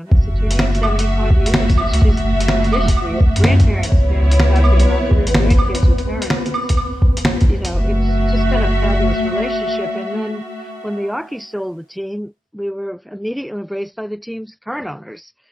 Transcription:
0.11 1.92 F#1 loud
0.11 3.89 A3 medium
0.11 3.89 F#4 medium
0.11 3.89 E5 medium
0.11 kick loud
0.51 closed hi-hat medium
0.59 snare loud
0.75 closed hi-hat soft
0.83 claves medium
0.99 closed hi-hat medium
1.30 kick loud
1.46 closed hi-hat medium
1.54 snare loud
1.70 kick loud
1.70 closed hi-hat soft
1.77 claves medium
1.93 2.01 C#2 medium
1.93 closed hi-hat medium
2.02 2.75 F#1 loud
2.02 kick loud
2.17 closed hi-hat soft
2.40 closed hi-hat medium
2.48 snare loud
2.64 closed hi-hat soft
2.73 2.96 E1 medium
2.73 claves soft
2.88 kick medium
2.88 closed hi-hat medium
2.97 claves soft
3.21 kick loud
3.36 3.67 F#2 loud
3.36 closed hi-hat medium
3.44 snare loud
3.60 kick loud
3.60 closed hi-hat soft
3.83 closed hi-hat medium
3.91 4.66 C#2 medium
3.91 7.74 B3 medium
3.91 5.81 B3 medium
3.91 5.81 E4 medium
3.91 7.74 B4 medium
3.91 5.81 C#5 medium
3.91 kick loud
4.31 closed hi-hat medium
4.40 snare loud
4.56 closed hi-hat soft
4.64 4.86 B1 medium
4.64 claves soft
4.80 closed hi-hat medium
5.11 5.58 G#1 medium
5.11 kick loud
5.27 closed hi-hat medium
5.34 snare loud
5.50 kick loud
5.50 closed hi-hat soft
5.58 claves soft
5.75 closed hi-hat medium
5.83 kick loud
5.98 closed hi-hat soft
6.22 closed hi-hat medium
6.30 snare loud
6.46 closed hi-hat soft
6.54 claves soft
6.69 kick medium
6.69 closed hi-hat medium
6.77 claves soft
7.02 kick loud
7.17 closed hi-hat medium
7.25 snare loud
7.41 kick loud
7.41 closed hi-hat soft
7.65 closed hi-hat medium
7.73 9.12 F#1 loud
7.73 10.96 A3 medium
7.73 10.95 F#4 medium
7.73 10.95 E5 medium

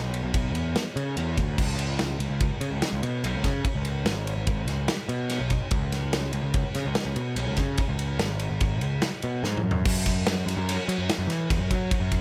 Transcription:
0.00 0.21 B1 medium
0.14 ride medium
0.23 0.33 B1 medium
0.34 0.54 B1 medium
0.34 kick loud
0.34 ride loud
0.54 0.74 E2 medium
0.54 ride medium
0.76 snare loud
0.76 ride loud
0.96 1.15 C#3 medium
0.96 ride medium
1.17 1.35 E2 medium
1.17 ride loud
1.37 1.56 D2 medium
1.37 kick medium
1.37 ride medium
1.58 2.17 C#2 medium
1.58 kick loud
1.58 crash loud
1.79 ride medium
1.99 snare loud
1.99 ride medium
2.19 2.29 C#2 medium
2.19 ride medium
2.30 2.49 C#2 medium
2.40 kick loud
2.40 ride medium
2.61 2.71 C#3 medium
2.61 ride medium
2.71 2.81 C#2 medium
2.82 snare loud
2.82 ride loud
2.93 3.02 C#2 medium
3.03 3.22 B2 loud
3.03 ride medium
3.24 3.33 B1 loud
3.24 ride loud
3.35 3.44 C#2 medium
3.44 3.64 C#3 medium
3.44 kick medium
3.44 snare soft
3.44 ride medium
3.65 kick loud
3.65 ride loud
3.75 4.04 C#2 medium
3.85 ride medium
4.05 4.35 G#1 medium
4.05 snare loud
4.05 ride loud
4.27 ride medium
4.36 4.46 G#1 medium
4.47 4.68 G#1 medium
4.47 kick loud
4.47 ride loud
4.68 4.87 C#2 medium
4.68 snare soft
4.68 ride medium
4.88 snare loud
4.88 ride loud
5.09 5.38 B2 medium
5.09 ride medium
5.30 snare soft
5.30 ride loud
5.40 5.60 B1 medium
5.50 kick medium
5.50 ride medium
5.71 6.30 C#2 medium
5.71 kick loud
5.71 ride loud
5.92 snare soft
5.92 ride medium
6.13 snare loud
6.13 ride loud
6.33 6.42 C#2 medium
6.33 ride medium
6.43 6.63 C#2 loud
6.54 kick loud
6.54 ride loud
6.75 6.85 C#3 medium
6.75 snare soft
6.75 ride medium
6.85 6.95 C#2 medium
6.95 snare loud
6.95 ride loud
7.05 7.15 C#2 medium
7.16 7.35 B2 loud
7.16 ride medium
7.36 7.46 B1 loud
7.36 ride loud
7.47 7.57 C#2 medium
7.57 7.77 C#3 medium
7.57 kick medium
7.57 snare soft
7.57 ride medium
7.78 kick loud
7.78 ride loud
7.89 8.18 C#2 medium
7.99 ride medium
8.19 8.49 G#1 medium
8.19 snare loud
8.19 ride loud
8.40 ride medium
8.51 8.60 G#1 medium
8.61 8.82 G#1 medium
8.61 kick loud
8.61 ride loud
8.81 9.01 C#2 medium
8.81 ride medium
9.02 snare loud
9.02 ride medium
9.22 9.42 B2 medium
9.22 ride medium
9.43 9.62 G#2 medium
9.43 snare medium
9.57 mid tom medium
9.64 9.82 F#2 medium
9.71 floor tom loud
9.85 10.44 F#2 loud
9.85 kick loud
9.85 crash loud
10.06 kick medium
10.06 snare soft
10.06 ride medium
10.26 snare loud
10.26 ride loud
10.46 10.56 F#2 medium
10.46 snare soft
10.46 ride medium
10.57 10.76 F#2 loud
10.69 snare soft
10.69 ride loud
10.88 10.98 F#3 medium
10.88 ride medium
10.98 11.08 F#2 medium
11.09 snare loud
11.09 ride loud
11.18 11.27 F#2 medium
11.27 11.48 E3 loud
11.27 snare soft
11.27 ride medium
11.50 11.58 E2 loud
11.50 kick loud
11.50 snare soft
11.50 ride loud
11.58 11.69 F#2 medium
11.71 11.90 F#3 loud
11.71 kick medium
11.71 ride medium
11.91 kick loud
11.91 ride loud
12.00 12.21 F#2 loud
12.12 kick medium
12.12 ride medium

